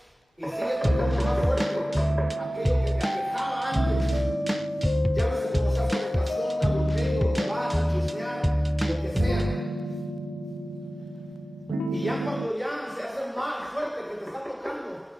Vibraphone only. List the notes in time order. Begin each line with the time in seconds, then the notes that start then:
0.52 E5
0.87 C5
1.24 D5
1.96 E5
3.04 G5
3.76 E5
4.12 D5
4.85 C5
6.29 D#5
7.01 C5
7.38 D5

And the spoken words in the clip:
y sigue tocando más fuerte aquello que te aquejaba antes. Llámese como sea fornicación, adulterio, robar, chismear, lo que sea. Y ya cuando ya se hace más fuerte que te está tocando